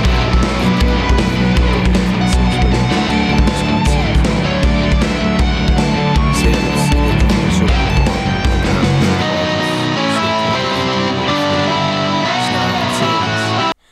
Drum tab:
CC |x---x---x---x---|x---x---x-------|x---x---x---x---|x---x---x---x---|
SD |----o-------o---|----o-------o-o-|----o-------o---|----o-------o---|
BD |o--o----o--o----|o--o----o--o----|---o----o--o----|o--o----o--o----|

CC |x---x---x---x---|x---x-----------|----------------|----------------|
SD |----o-------o---|----o---o-o-o-o-|----------------|----------------|
BD |o--o----o--o----|o--o----o-------|----------------|----------------|

CC |----------------|
SD |----------------|
BD |----------------|